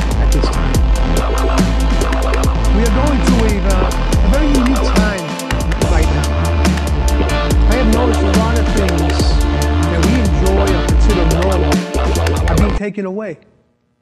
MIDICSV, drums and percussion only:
0, 0, Header, 1, 2, 480
1, 0, Start_track
1, 0, Key_signature, -1, "minor"
1, 0, Tempo, 422535
1, 846, Time_signature, 4, 2, 24, 8
1, 14517, End_track
2, 0, Start_track
2, 0, Title_t, "Drums"
2, 15, Note_on_c, 9, 26, 60
2, 126, Note_on_c, 9, 36, 65
2, 126, Note_on_c, 9, 42, 51
2, 128, Note_off_c, 9, 26, 0
2, 240, Note_off_c, 9, 36, 0
2, 240, Note_off_c, 9, 42, 0
2, 366, Note_on_c, 9, 42, 76
2, 480, Note_off_c, 9, 42, 0
2, 606, Note_on_c, 9, 42, 53
2, 720, Note_off_c, 9, 42, 0
2, 846, Note_on_c, 9, 36, 120
2, 846, Note_on_c, 9, 42, 78
2, 960, Note_off_c, 9, 36, 0
2, 960, Note_off_c, 9, 42, 0
2, 1086, Note_on_c, 9, 42, 50
2, 1200, Note_off_c, 9, 42, 0
2, 1326, Note_on_c, 9, 42, 78
2, 1440, Note_off_c, 9, 42, 0
2, 1566, Note_on_c, 9, 42, 51
2, 1680, Note_off_c, 9, 42, 0
2, 1806, Note_on_c, 9, 38, 118
2, 1806, Note_on_c, 9, 42, 77
2, 1920, Note_off_c, 9, 38, 0
2, 1920, Note_off_c, 9, 42, 0
2, 2046, Note_on_c, 9, 42, 51
2, 2160, Note_off_c, 9, 42, 0
2, 2175, Note_on_c, 9, 38, 39
2, 2287, Note_on_c, 9, 42, 75
2, 2288, Note_off_c, 9, 38, 0
2, 2400, Note_off_c, 9, 42, 0
2, 2415, Note_on_c, 9, 26, 80
2, 2527, Note_on_c, 9, 42, 50
2, 2528, Note_off_c, 9, 26, 0
2, 2640, Note_off_c, 9, 42, 0
2, 2655, Note_on_c, 9, 26, 63
2, 2766, Note_on_c, 9, 36, 120
2, 2767, Note_on_c, 9, 42, 82
2, 2768, Note_off_c, 9, 26, 0
2, 2880, Note_off_c, 9, 36, 0
2, 2880, Note_off_c, 9, 42, 0
2, 3006, Note_on_c, 9, 42, 54
2, 3120, Note_off_c, 9, 42, 0
2, 3247, Note_on_c, 9, 42, 78
2, 3360, Note_off_c, 9, 42, 0
2, 3486, Note_on_c, 9, 42, 52
2, 3600, Note_off_c, 9, 42, 0
2, 3727, Note_on_c, 9, 38, 114
2, 3727, Note_on_c, 9, 42, 74
2, 3840, Note_off_c, 9, 38, 0
2, 3840, Note_off_c, 9, 42, 0
2, 3855, Note_on_c, 9, 26, 65
2, 3966, Note_on_c, 9, 36, 60
2, 3966, Note_on_c, 9, 42, 52
2, 3969, Note_off_c, 9, 26, 0
2, 4080, Note_off_c, 9, 36, 0
2, 4080, Note_off_c, 9, 42, 0
2, 4206, Note_on_c, 9, 42, 79
2, 4320, Note_off_c, 9, 42, 0
2, 4446, Note_on_c, 9, 42, 54
2, 4560, Note_off_c, 9, 42, 0
2, 4686, Note_on_c, 9, 36, 120
2, 4686, Note_on_c, 9, 42, 87
2, 4800, Note_off_c, 9, 36, 0
2, 4800, Note_off_c, 9, 42, 0
2, 4926, Note_on_c, 9, 42, 52
2, 5040, Note_off_c, 9, 42, 0
2, 5166, Note_on_c, 9, 42, 85
2, 5280, Note_off_c, 9, 42, 0
2, 5295, Note_on_c, 9, 26, 69
2, 5406, Note_on_c, 9, 42, 55
2, 5408, Note_off_c, 9, 26, 0
2, 5520, Note_off_c, 9, 42, 0
2, 5647, Note_on_c, 9, 38, 117
2, 5647, Note_on_c, 9, 42, 86
2, 5760, Note_off_c, 9, 38, 0
2, 5760, Note_off_c, 9, 42, 0
2, 5887, Note_on_c, 9, 42, 55
2, 6000, Note_off_c, 9, 42, 0
2, 6015, Note_on_c, 9, 38, 39
2, 6126, Note_on_c, 9, 42, 82
2, 6129, Note_off_c, 9, 38, 0
2, 6240, Note_off_c, 9, 42, 0
2, 6255, Note_on_c, 9, 26, 86
2, 6366, Note_on_c, 9, 36, 62
2, 6367, Note_on_c, 9, 42, 55
2, 6369, Note_off_c, 9, 26, 0
2, 6480, Note_off_c, 9, 36, 0
2, 6480, Note_off_c, 9, 42, 0
2, 6495, Note_on_c, 9, 26, 68
2, 6606, Note_on_c, 9, 36, 125
2, 6606, Note_on_c, 9, 42, 85
2, 6606, Note_on_c, 9, 49, 77
2, 6608, Note_off_c, 9, 26, 0
2, 6720, Note_off_c, 9, 36, 0
2, 6720, Note_off_c, 9, 42, 0
2, 6720, Note_off_c, 9, 49, 0
2, 6846, Note_on_c, 9, 42, 55
2, 6960, Note_off_c, 9, 42, 0
2, 7086, Note_on_c, 9, 42, 85
2, 7200, Note_off_c, 9, 42, 0
2, 7326, Note_on_c, 9, 42, 56
2, 7440, Note_off_c, 9, 42, 0
2, 7566, Note_on_c, 9, 38, 121
2, 7566, Note_on_c, 9, 42, 81
2, 7680, Note_off_c, 9, 38, 0
2, 7680, Note_off_c, 9, 42, 0
2, 7694, Note_on_c, 9, 26, 66
2, 7806, Note_on_c, 9, 36, 66
2, 7806, Note_on_c, 9, 42, 56
2, 7808, Note_off_c, 9, 26, 0
2, 7920, Note_off_c, 9, 36, 0
2, 7920, Note_off_c, 9, 42, 0
2, 8046, Note_on_c, 9, 42, 82
2, 8159, Note_off_c, 9, 42, 0
2, 8286, Note_on_c, 9, 42, 57
2, 8400, Note_off_c, 9, 42, 0
2, 8526, Note_on_c, 9, 36, 127
2, 8526, Note_on_c, 9, 42, 84
2, 8639, Note_off_c, 9, 42, 0
2, 8640, Note_off_c, 9, 36, 0
2, 8766, Note_on_c, 9, 42, 54
2, 8879, Note_off_c, 9, 42, 0
2, 9006, Note_on_c, 9, 42, 90
2, 9119, Note_off_c, 9, 42, 0
2, 9246, Note_on_c, 9, 42, 56
2, 9359, Note_off_c, 9, 42, 0
2, 9485, Note_on_c, 9, 38, 121
2, 9485, Note_on_c, 9, 42, 82
2, 9599, Note_off_c, 9, 38, 0
2, 9599, Note_off_c, 9, 42, 0
2, 9726, Note_on_c, 9, 42, 55
2, 9839, Note_off_c, 9, 42, 0
2, 9854, Note_on_c, 9, 38, 40
2, 9965, Note_on_c, 9, 42, 81
2, 9968, Note_off_c, 9, 38, 0
2, 10079, Note_off_c, 9, 42, 0
2, 10094, Note_on_c, 9, 26, 86
2, 10206, Note_on_c, 9, 42, 56
2, 10208, Note_off_c, 9, 26, 0
2, 10319, Note_off_c, 9, 42, 0
2, 10334, Note_on_c, 9, 26, 67
2, 10446, Note_on_c, 9, 36, 127
2, 10446, Note_on_c, 9, 42, 84
2, 10448, Note_off_c, 9, 26, 0
2, 10559, Note_off_c, 9, 42, 0
2, 10560, Note_off_c, 9, 36, 0
2, 10686, Note_on_c, 9, 42, 53
2, 10799, Note_off_c, 9, 42, 0
2, 10926, Note_on_c, 9, 42, 86
2, 11039, Note_off_c, 9, 42, 0
2, 11166, Note_on_c, 9, 42, 53
2, 11279, Note_off_c, 9, 42, 0
2, 11406, Note_on_c, 9, 38, 123
2, 11406, Note_on_c, 9, 42, 81
2, 11519, Note_off_c, 9, 38, 0
2, 11519, Note_off_c, 9, 42, 0
2, 11534, Note_on_c, 9, 26, 63
2, 11646, Note_on_c, 9, 36, 70
2, 11646, Note_on_c, 9, 42, 57
2, 11648, Note_off_c, 9, 26, 0
2, 11759, Note_off_c, 9, 42, 0
2, 11760, Note_off_c, 9, 36, 0
2, 11886, Note_on_c, 9, 42, 83
2, 11999, Note_off_c, 9, 42, 0
2, 12126, Note_on_c, 9, 42, 56
2, 12240, Note_off_c, 9, 42, 0
2, 12366, Note_on_c, 9, 36, 127
2, 12366, Note_on_c, 9, 42, 79
2, 12480, Note_off_c, 9, 36, 0
2, 12480, Note_off_c, 9, 42, 0
2, 12606, Note_on_c, 9, 42, 53
2, 12720, Note_off_c, 9, 42, 0
2, 12846, Note_on_c, 9, 42, 82
2, 12960, Note_off_c, 9, 42, 0
2, 12974, Note_on_c, 9, 26, 62
2, 13086, Note_on_c, 9, 42, 51
2, 13088, Note_off_c, 9, 26, 0
2, 13200, Note_off_c, 9, 42, 0
2, 13326, Note_on_c, 9, 38, 127
2, 13326, Note_on_c, 9, 42, 82
2, 13440, Note_off_c, 9, 38, 0
2, 13440, Note_off_c, 9, 42, 0
2, 13566, Note_on_c, 9, 42, 55
2, 13680, Note_off_c, 9, 42, 0
2, 13695, Note_on_c, 9, 38, 39
2, 13806, Note_on_c, 9, 42, 74
2, 13809, Note_off_c, 9, 38, 0
2, 13920, Note_off_c, 9, 42, 0
2, 13935, Note_on_c, 9, 26, 75
2, 14046, Note_on_c, 9, 36, 65
2, 14047, Note_on_c, 9, 42, 57
2, 14048, Note_off_c, 9, 26, 0
2, 14160, Note_off_c, 9, 36, 0
2, 14160, Note_off_c, 9, 42, 0
2, 14175, Note_on_c, 9, 26, 63
2, 14286, Note_on_c, 9, 36, 122
2, 14286, Note_on_c, 9, 42, 74
2, 14288, Note_off_c, 9, 26, 0
2, 14400, Note_off_c, 9, 36, 0
2, 14400, Note_off_c, 9, 42, 0
2, 14517, End_track
0, 0, End_of_file